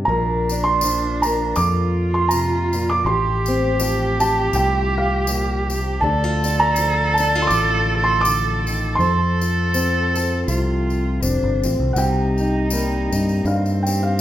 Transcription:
0.05 fingered electric bass A#1, steel-string acoustic guitar A#2 A#4, cello D4, felt piano A#5
0.49 steel-string acoustic guitar D4, tambourine
0.64 felt piano C6
0.81 steel-string acoustic guitar F3 F4, tambourine
1.22 felt piano A#5, tambourine
1.26 steel-string acoustic guitar A#4
1.56 fingered electric bass F2, steel-string acoustic guitar A#2, cello F4, felt piano D6, tambourine
2.14 felt piano C6
2.29 steel-string acoustic guitar C3, felt piano A#5, tambourine
2.73 steel-string acoustic guitar A#2, tambourine
2.89 felt piano D6
3.05 fingered electric bass A1, steel-string acoustic guitar A2 G4, cello G4, felt piano C6
3.46 steel-string acoustic guitar C4, tambourine
3.79 steel-string acoustic guitar F3 F4, tambourine
4.20 steel-string acoustic guitar G4, felt piano A5, tambourine
4.53 fingered electric bass C2, steel-string acoustic guitar A2, felt piano G5, tambourine
4.98 felt piano F5
5.27 steel-string acoustic guitar A#2, tambourine
5.70 steel-string acoustic guitar C3, tambourine
6.01 fingered electric bass D2, steel-string acoustic guitar D3 D4, cello A4, felt piano A5
6.24 steel-string acoustic guitar F4
6.44 steel-string acoustic guitar D4, tambourine
6.60 felt piano A#5
6.76 steel-string acoustic guitar F3 F4, tambourine
7.14 felt piano A5, tambourine
7.19 steel-string acoustic guitar D4
7.35 steel-string acoustic guitar F4
7.42 felt piano C6
7.47 fingered electric bass A1, felt piano D6, tambourine
7.52 steel-string acoustic guitar A2
8.04 felt piano C6
8.21 felt piano D6
8.25 steel-string acoustic guitar D3, tambourine
8.67 steel-string acoustic guitar D#3, tambourine
8.95 fingered electric bass F2, steel-string acoustic guitar F3, felt piano C6
9.00 steel-string acoustic guitar A4, cello A4, tambourine
9.41 steel-string acoustic guitar F4, tambourine
9.74 steel-string acoustic guitar C4 A4, tambourine
10.15 steel-string acoustic guitar A4, tambourine
10.47 fingered electric bass C2, steel-string acoustic guitar C3, cello F4, tambourine
10.90 tambourine
11.22 fingered electric bass F1, steel-string acoustic guitar C4, cello D4, tambourine
11.43 fingered electric bass G1
11.63 fingered electric bass A1, cello C4, steel-string acoustic guitar F4, tambourine
11.80 fingered electric bass C2
11.93 fingered electric bass C2, steel-string acoustic guitar C3, felt piano F#5, tambourine
11.97 cello D#4, steel-string acoustic guitar G4, felt piano G5
12.38 steel-string acoustic guitar D#4, tambourine
12.70 steel-string acoustic guitar G3 A#3, tambourine
13.12 fingered electric bass G2, steel-string acoustic guitar D#4, tambourine
13.29 tambourine
13.45 fingered electric bass G2, steel-string acoustic guitar G2, cello C4, felt piano F5, tambourine
13.66 tambourine
13.83 felt piano G5
13.87 steel-string acoustic guitar G4, tambourine
14.03 felt piano F5

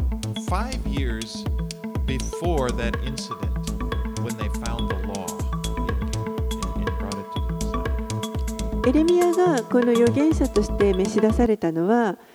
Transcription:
Already playing: ambient pad A4 E5 B5
0.12 synth arpeggio sound A3
0.23 analog synth bass A2, closed hi-hat, high tom
0.36 synth arpeggio sound A3, claves
0.48 kick
0.61 synth arpeggio sound A3
0.72 analog synth bass A1, closed hi-hat
0.85 analog synth bass A1, high tom
0.97 kick
1.10 synth arpeggio sound A3
1.22 closed hi-hat, claves
1.35 high tom
1.46 kick
1.59 synth arpeggio sound E3
1.71 closed hi-hat
1.84 synth arpeggio sound A3
1.95 kick
2.08 synth arpeggio sound A3, kick, claves
2.20 analog synth bass A1, closed hi-hat
2.33 synth arpeggio sound A4
2.44 kick
2.58 synth arpeggio sound A3, cabasa
2.69 analog synth bass A1, closed hi-hat, low conga, high woodblock
2.82 analog synth bass A1, high tom
2.94 kick, cross-stick
3.07 synth arpeggio sound A3, claves
3.18 closed hi-hat, low conga
3.31 high woodblock
3.43 kick
3.56 synth arpeggio sound E3
3.67 analog synth bass A1, closed hi-hat, high tom, cabasa
3.80 analog synth bass A1, synth arpeggio sound B3, high woodblock
3.92 analog synth bass C2, kick, cross-stick, claves
4.05 synth arpeggio sound A3
4.17 analog synth bass A2, closed hi-hat, high tom
4.30 synth arpeggio sound A3, cabasa
4.41 kick, high woodblock
4.54 synth arpeggio sound A3, cabasa
4.66 analog synth bass A1, closed hi-hat, low conga
4.79 analog synth bass A1, high tom, claves
4.90 kick, cross-stick, high woodblock
5.04 synth arpeggio sound A3
5.15 closed hi-hat, low conga
5.28 high tom, cabasa
5.40 kick, cabasa
5.53 synth arpeggio sound E3, high woodblock
5.64 analog synth bass A1, closed hi-hat, cabasa, claves
5.77 analog synth bass A1, synth arpeggio sound B3
5.89 analog synth bass C2, kick, cross-stick
6.02 synth arpeggio sound A3, kick, high woodblock
6.13 analog synth bass A2, closed hi-hat
6.26 synth arpeggio sound A3
6.38 kick
6.51 synth arpeggio sound A3, cabasa, claves
6.62 analog synth bass A1, closed hi-hat, low conga, high woodblock
6.76 analog synth bass A1, high tom
6.87 kick, cross-stick
7.00 synth arpeggio sound A3
7.12 closed hi-hat, low conga, high woodblock
7.36 kick, claves
7.49 synth arpeggio sound E3
7.61 analog synth bass A1, closed hi-hat, high tom, cabasa
7.74 analog synth bass A1, synth arpeggio sound B3, high woodblock
7.85 analog synth bass C2, kick, cross-stick
7.98 synth arpeggio sound A3
8.10 analog synth bass A2, closed hi-hat, high tom
8.23 synth arpeggio sound A3, cabasa, claves, high woodblock
8.35 kick
8.48 synth arpeggio sound A3, cabasa
8.59 analog synth bass A1, closed hi-hat, low conga
8.72 analog synth bass A1, high tom
8.84 kick, cross-stick, high woodblock
8.97 synth arpeggio sound A3
9.08 closed hi-hat, low conga, claves
9.21 cross-stick, high tom, cabasa
9.33 cabasa, high woodblock
9.46 synth arpeggio sound E3
9.58 closed hi-hat, cabasa
9.71 synth arpeggio sound G3
9.82 cross-stick
9.95 synth arpeggio sound G3, cabasa, claves, high woodblock
10.07 analog synth bass A2, synth arpeggio sound A3, closed hi-hat
10.20 synth arpeggio sound A4
10.31 synth texture E5, kick, high tom
10.44 cabasa
10.56 analog synth bass A1, closed hi-hat, low conga, high woodblock
10.69 analog synth bass A1, high tom
10.80 kick, cross-stick
10.94 claves
11.05 synth arpeggio sound A3, closed hi-hat, high tom, low conga
11.18 synth arpeggio sound A3, cross-stick
11.30 kick, high woodblock
11.43 synth arpeggio sound B3, high tom

